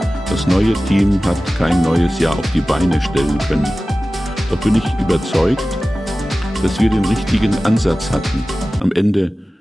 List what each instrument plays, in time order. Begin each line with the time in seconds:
Already playing: supersaw synth C3 C4 D4 E4, synth texture E5 E6
0.01 analog synth bass C2, synth pluck G3, supersaw synth A4, grand piano E5, kick, closed hi-hat, shekere
0.14 synth pluck G3, snare, high conga
0.26 analog synth bass C2, synth pluck G3, snare, closed hi-hat, open hi-hat, shekere
0.39 synth pluck D3, closed hi-hat, shekere
0.50 analog synth bass C2, synth pluck G4, kick, snare, clap, closed hi-hat, shekere
0.63 synth pluck G3, closed hi-hat, shekere
0.75 analog synth bass C2, closed hi-hat, open hi-hat, high conga, high woodblock, shekere
0.87 synth pluck F#3, closed hi-hat, mid tom, shekere
0.99 analog synth bass D2, kick, closed hi-hat, shekere
1.11 shekere
1.23 analog synth bass C2, synth pluck C4, closed hi-hat, open hi-hat, mid tom, high woodblock, shekere
1.35 synth pluck G2, snare, closed hi-hat, high conga, shekere
1.46 analog synth bass G1, synth pluck D4, kick, snare, clap, closed hi-hat, shekere
1.60 synth pluck G3
1.70 analog synth bass C2, synth pluck D4, grand piano F#5, closed hi-hat, open hi-hat, high woodblock, shekere
1.83 synth pluck D4, snare, closed hi-hat, shekere
1.94 analog synth bass G1, supersaw synth A3 B3 G4, synth pluck G4, grand piano G5, kick, closed hi-hat, shekere
2.08 synth pluck G3, high conga
2.19 analog synth bass G1, snare, closed hi-hat, open hi-hat, shekere
2.32 synth pluck F#3, snare, closed hi-hat, shekere
2.44 analog synth bass B1, kick, snare, clap, closed hi-hat, shekere
2.56 shekere
2.68 analog synth bass B1, synth pluck G4, closed hi-hat, open hi-hat, high conga, high woodblock, shekere
2.80 synth pluck G3, closed hi-hat, shekere
2.91 analog synth bass G1, synth pluck G3, grand piano G5, kick, closed hi-hat, shekere
3.05 synth pluck G3, mid tom, high woodblock, shekere
3.17 analog synth bass G1, synth pluck G3, closed hi-hat, open hi-hat, high woodblock, shekere
3.29 synth pluck D3, closed hi-hat, high conga, shekere
3.40 analog synth bass D1, synth pluck G4, grand piano E5, kick, snare, clap, closed hi-hat, mid tom, shekere
3.53 synth pluck G3, mid tom
3.64 analog synth bass D1, grand piano F#5, closed hi-hat, open hi-hat, shekere
3.77 synth pluck F#3, closed hi-hat, shekere
3.88 analog synth bass G1, grand piano G5, kick, closed hi-hat, shekere
4.02 snare, high conga
4.13 analog synth bass G1, synth pluck G4, snare, closed hi-hat, open hi-hat, shekere
4.25 synth pluck G3, closed hi-hat, shekere
4.37 analog synth bass G1, synth pluck G3, kick, snare, clap, closed hi-hat, shekere
4.49 synth pluck G3, closed hi-hat, shekere
4.62 analog synth bass G1, synth pluck G3, closed hi-hat, open hi-hat, high conga, high woodblock, shekere
4.74 synth pluck D3, closed hi-hat, mid tom, shekere
4.85 analog synth bass A1, synth pluck G4, grand piano G5, kick, closed hi-hat, shekere
4.98 synth pluck G3, shekere
5.10 analog synth bass A1, closed hi-hat, open hi-hat, mid tom, high woodblock, shekere
5.23 synth pluck F#3, snare, closed hi-hat, high conga, shekere
5.33 analog synth bass G1, grand piano E5, kick, snare, clap, closed hi-hat, shekere
5.57 analog synth bass G1, synth pluck G4, grand piano C5, closed hi-hat, open hi-hat, high woodblock, shekere
5.71 synth pluck G3, snare, closed hi-hat, shekere
5.81 analog synth bass G1, synth pluck G3, supersaw synth A4, grand piano D5, kick, closed hi-hat, shekere
5.95 synth pluck G3, high conga
6.07 analog synth bass G1, synth pluck G3, snare, closed hi-hat, open hi-hat, shekere
6.19 synth pluck D3, snare, closed hi-hat, shekere
6.31 analog synth bass B1, synth pluck G4, kick, snare, clap, closed hi-hat, shekere
6.44 synth pluck G3, shekere
6.55 analog synth bass B1, closed hi-hat, open hi-hat, high conga, high woodblock, shekere
6.68 synth pluck F#3, closed hi-hat, shekere
6.78 analog synth bass G1, grand piano G5, kick, closed hi-hat, shekere
6.92 mid tom, high woodblock, shekere
7.03 analog synth bass G1, synth pluck G4, closed hi-hat, open hi-hat, high woodblock, shekere
7.16 synth pluck G3, closed hi-hat, high conga, shekere
7.28 analog synth bass D1, synth pluck G3, kick, snare, clap, closed hi-hat, mid tom, shekere
7.40 synth pluck G3, mid tom
7.52 analog synth bass D1, synth pluck G3, open hi-hat, shekere
7.64 synth pluck D3, closed hi-hat, shekere
7.77 analog synth bass G1, synth pluck G4, kick, closed hi-hat, shekere
7.89 synth pluck G3, snare, high conga, shekere
8.00 analog synth bass G1, snare, closed hi-hat, open hi-hat, shekere
8.13 synth pluck F#3, closed hi-hat, shekere
8.25 analog synth bass G1, kick, snare, clap, closed hi-hat, shekere
8.37 closed hi-hat, shekere
8.48 analog synth bass G1, synth pluck G4, snare, closed hi-hat, open hi-hat, high conga, high woodblock, shekere
8.61 synth pluck G3, snare, closed hi-hat, mid tom, shekere
8.73 analog synth bass A1, synth pluck G3, kick, snare, closed hi-hat, shekere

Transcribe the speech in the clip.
Das neue Team hat kein neues Jahr auf die Beine stellen können. Doch bin ich überzeugt, dass wir den richtigen Ansatz hatten. Am Ende